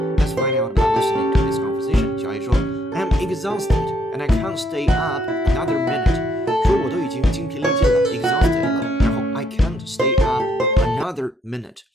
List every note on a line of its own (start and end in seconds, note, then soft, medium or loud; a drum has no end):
0.00 0.14 A2 medium
0.00 0.17 E3 soft
0.00 1.15 C#4 soft
0.00 0.18 G4 medium
0.00 0.37 A4 medium
0.18 0.73 E3 medium
0.18 0.96 G4 soft
0.18 kick medium
0.37 0.57 C5 medium
0.75 1.31 E2 medium
0.75 1.56 A4 medium
0.75 kick medium
0.96 3.49 G4 medium
1.15 1.35 C#4 soft
1.35 1.90 E3 medium
1.35 1.94 C#4 soft
1.35 kick medium
1.94 2.49 A2 medium
1.94 2.52 C#4 soft
1.94 kick medium
2.52 3.08 E3 medium
2.52 4.27 C#4 soft
2.52 kick medium
2.92 3.69 A4 soft
3.11 3.66 E2 medium
3.11 kick medium
3.50 4.27 G4 medium
3.70 4.25 E3 medium
3.70 4.27 A4 soft
3.70 kick medium
4.29 4.84 A2 medium
4.29 5.27 E4 soft
4.29 kick medium
4.87 5.43 E3 medium
4.87 5.67 F#4 medium
4.87 kick medium
5.28 5.67 E4 soft
5.46 6.02 E2 medium
5.46 kick medium
5.68 5.87 E4 medium
5.87 6.46 F#4 medium
6.06 6.61 E3 medium
6.06 6.47 E4 soft
6.06 kick medium
6.47 7.05 A4 medium
6.65 7.20 A2 medium
6.65 7.62 C#4 medium
6.65 kick medium
7.23 7.79 E3 medium
7.23 kick medium
7.62 8.23 C#4 soft
7.62 7.84 C#5 loud
7.82 8.37 E2 medium
7.82 8.05 B4 loud
7.82 kick medium
8.05 8.23 A4 medium
8.24 8.43 F#4 loud
8.41 8.96 E3 medium
8.41 8.62 E4 medium
8.41 kick medium
8.63 8.81 C#4 medium
8.82 9.40 C#4 medium
9.00 9.56 A2 medium
9.00 11.03 A3 soft
9.00 kick medium
9.59 10.14 E3 medium
9.59 kick medium
9.99 10.19 C5 loud
10.17 10.73 E2 medium
10.17 10.39 A4 medium
10.17 kick medium
10.40 10.59 G4 medium
10.60 10.79 C5 medium
10.76 11.03 E3 medium
10.76 kick medium
10.80 10.99 A4 medium